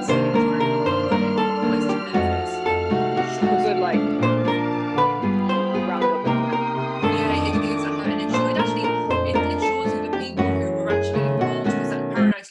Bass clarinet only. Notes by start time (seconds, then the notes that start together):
0.08 C3
0.59 C3
0.84 G2
1.10 G2
2.13 F2
2.65 F2
2.91 C3
3.16 C3
4.18 A#2
4.70 A#2
4.95 D3
5.21 G2
6.24 C3
6.75 C3
7.01 G2
7.27 F2
8.30 A#2
8.81 A#2
9.07 F2
9.33 F2
10.36 F#2
10.87 F#2
11.13 C#3
11.38 B2